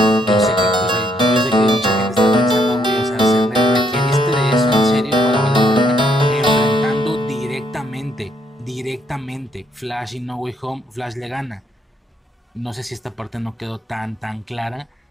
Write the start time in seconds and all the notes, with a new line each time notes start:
Already playing: A2 C#5
0.28 G#2
0.42 F#2
0.58 F#2 E5
0.74 F#5
0.89 C#5
1.20 B2 D5
1.36 C#5
1.52 A2
1.68 D5
1.84 G2 C#5
2.17 A2 B4
2.33 B2
2.50 A4
2.85 G4
3.19 A2 A4
3.55 B2 G4
3.75 F#4
3.94 C#3
4.13 D3
4.33 C#3
4.52 B2
4.72 A2 A4
5.12 B2 G4
5.34 C#3
5.55 A2 F#4
5.76 B2
5.98 C#3 E4
6.20 D3
6.44 D3 A3 D4 F#4